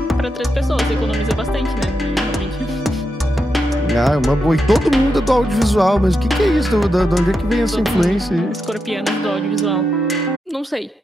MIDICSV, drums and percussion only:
0, 0, Header, 1, 3, 480
1, 0, Start_track
1, 0, Tempo, 689655
1, 70, Time_signature, 4, 2, 24, 8
1, 7215, End_track
2, 0, Start_track
2, 0, Title_t, "Struck metal"
2, 790, Note_on_c, 9, 60, 76
2, 859, Note_off_c, 9, 60, 0
2, 1150, Note_on_c, 9, 60, 35
2, 1219, Note_off_c, 9, 60, 0
2, 1230, Note_on_c, 9, 60, 29
2, 1300, Note_off_c, 9, 60, 0
2, 1310, Note_on_c, 9, 60, 22
2, 1379, Note_off_c, 9, 60, 0
2, 1390, Note_on_c, 9, 60, 59
2, 1459, Note_off_c, 9, 60, 0
2, 2710, Note_on_c, 9, 60, 80
2, 2779, Note_off_c, 9, 60, 0
2, 2950, Note_on_c, 9, 60, 37
2, 3019, Note_off_c, 9, 60, 0
2, 3190, Note_on_c, 9, 60, 74
2, 3259, Note_off_c, 9, 60, 0
2, 3270, Note_on_c, 9, 60, 60
2, 3340, Note_off_c, 9, 60, 0
2, 3350, Note_on_c, 9, 60, 52
2, 3420, Note_off_c, 9, 60, 0
2, 4629, Note_on_c, 9, 60, 81
2, 4699, Note_off_c, 9, 60, 0
2, 4989, Note_on_c, 9, 60, 40
2, 5059, Note_off_c, 9, 60, 0
2, 5230, Note_on_c, 9, 60, 65
2, 5299, Note_off_c, 9, 60, 0
2, 7029, Note_on_c, 9, 60, 76
2, 7046, Note_off_c, 9, 60, 0
2, 7046, Note_on_c, 9, 60, 64
2, 7064, Note_off_c, 9, 60, 0
2, 7064, Note_on_c, 9, 60, 53
2, 7080, Note_off_c, 9, 60, 0
2, 7080, Note_on_c, 9, 60, 43
2, 7097, Note_off_c, 9, 60, 0
2, 7097, Note_on_c, 9, 60, 35
2, 7114, Note_off_c, 9, 60, 0
2, 7114, Note_on_c, 9, 60, 28
2, 7132, Note_off_c, 9, 60, 0
2, 7132, Note_on_c, 9, 60, 24
2, 7201, Note_off_c, 9, 60, 0
2, 7215, End_track
3, 0, Start_track
3, 0, Title_t, "Drums"
3, 69, Note_on_c, 9, 36, 103
3, 139, Note_off_c, 9, 36, 0
3, 309, Note_on_c, 9, 42, 79
3, 379, Note_off_c, 9, 42, 0
3, 549, Note_on_c, 9, 38, 119
3, 549, Note_on_c, 9, 42, 90
3, 619, Note_off_c, 9, 38, 0
3, 619, Note_off_c, 9, 42, 0
3, 909, Note_on_c, 9, 36, 107
3, 910, Note_on_c, 9, 42, 52
3, 979, Note_off_c, 9, 36, 0
3, 979, Note_off_c, 9, 42, 0
3, 1269, Note_on_c, 9, 36, 83
3, 1270, Note_on_c, 9, 42, 75
3, 1339, Note_off_c, 9, 36, 0
3, 1340, Note_off_c, 9, 42, 0
3, 1509, Note_on_c, 9, 38, 121
3, 1579, Note_off_c, 9, 38, 0
3, 1629, Note_on_c, 9, 36, 83
3, 1630, Note_on_c, 9, 42, 86
3, 1699, Note_off_c, 9, 36, 0
3, 1699, Note_off_c, 9, 42, 0
3, 1989, Note_on_c, 9, 36, 105
3, 1990, Note_on_c, 9, 42, 75
3, 2059, Note_off_c, 9, 36, 0
3, 2059, Note_off_c, 9, 42, 0
3, 2230, Note_on_c, 9, 42, 90
3, 2299, Note_off_c, 9, 42, 0
3, 2349, Note_on_c, 9, 36, 81
3, 2419, Note_off_c, 9, 36, 0
3, 2470, Note_on_c, 9, 38, 120
3, 2539, Note_off_c, 9, 38, 0
3, 2590, Note_on_c, 9, 42, 50
3, 2660, Note_off_c, 9, 42, 0
3, 2829, Note_on_c, 9, 36, 103
3, 2899, Note_off_c, 9, 36, 0
3, 2950, Note_on_c, 9, 42, 76
3, 3019, Note_off_c, 9, 42, 0
3, 3310, Note_on_c, 9, 36, 121
3, 3310, Note_on_c, 9, 42, 92
3, 3379, Note_off_c, 9, 36, 0
3, 3380, Note_off_c, 9, 42, 0
3, 3430, Note_on_c, 9, 38, 120
3, 3499, Note_off_c, 9, 38, 0
3, 3670, Note_on_c, 9, 42, 77
3, 3740, Note_off_c, 9, 42, 0
3, 3909, Note_on_c, 9, 36, 102
3, 3909, Note_on_c, 9, 42, 92
3, 3979, Note_off_c, 9, 36, 0
3, 3979, Note_off_c, 9, 42, 0
3, 4269, Note_on_c, 9, 42, 54
3, 4339, Note_off_c, 9, 42, 0
3, 4389, Note_on_c, 9, 38, 117
3, 4459, Note_off_c, 9, 38, 0
3, 4749, Note_on_c, 9, 36, 99
3, 4819, Note_off_c, 9, 36, 0
3, 4989, Note_on_c, 9, 42, 92
3, 5059, Note_off_c, 9, 42, 0
3, 5109, Note_on_c, 9, 36, 77
3, 5179, Note_off_c, 9, 36, 0
3, 5349, Note_on_c, 9, 42, 81
3, 5419, Note_off_c, 9, 42, 0
3, 5469, Note_on_c, 9, 36, 77
3, 5469, Note_on_c, 9, 38, 119
3, 5486, Note_off_c, 9, 36, 0
3, 5486, Note_on_c, 9, 36, 63
3, 5504, Note_off_c, 9, 36, 0
3, 5504, Note_on_c, 9, 36, 52
3, 5521, Note_off_c, 9, 36, 0
3, 5521, Note_on_c, 9, 36, 43
3, 5538, Note_off_c, 9, 36, 0
3, 5538, Note_on_c, 9, 36, 36
3, 5539, Note_off_c, 9, 38, 0
3, 5555, Note_off_c, 9, 36, 0
3, 5555, Note_on_c, 9, 36, 29
3, 5572, Note_off_c, 9, 36, 0
3, 5572, Note_on_c, 9, 36, 23
3, 5589, Note_on_c, 9, 42, 94
3, 5642, Note_off_c, 9, 36, 0
3, 5659, Note_off_c, 9, 42, 0
3, 5949, Note_on_c, 9, 42, 52
3, 5980, Note_off_c, 9, 42, 0
3, 5980, Note_on_c, 9, 42, 42
3, 6009, Note_off_c, 9, 42, 0
3, 6009, Note_on_c, 9, 42, 35
3, 6040, Note_off_c, 9, 42, 0
3, 6040, Note_on_c, 9, 42, 29
3, 6070, Note_off_c, 9, 42, 0
3, 6070, Note_on_c, 9, 42, 23
3, 6100, Note_off_c, 9, 42, 0
3, 6100, Note_on_c, 9, 42, 19
3, 6129, Note_off_c, 9, 42, 0
3, 6129, Note_on_c, 9, 42, 16
3, 6159, Note_off_c, 9, 42, 0
3, 6159, Note_on_c, 9, 42, 13
3, 6229, Note_off_c, 9, 42, 0
3, 6309, Note_on_c, 9, 38, 115
3, 6309, Note_on_c, 9, 42, 82
3, 6379, Note_off_c, 9, 38, 0
3, 6379, Note_off_c, 9, 42, 0
3, 6669, Note_on_c, 9, 42, 93
3, 6739, Note_off_c, 9, 42, 0
3, 7029, Note_on_c, 9, 42, 80
3, 7099, Note_off_c, 9, 42, 0
3, 7215, End_track
0, 0, End_of_file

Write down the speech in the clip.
para três pessoas, economiza bastante, né, daí realmente... Ah, é uma boa. E todo mundo é do audiovisual, mas o que, que é isso? De onde é que vem essa todo influência? Mundo, escorpianas do audiovisual. Não sei.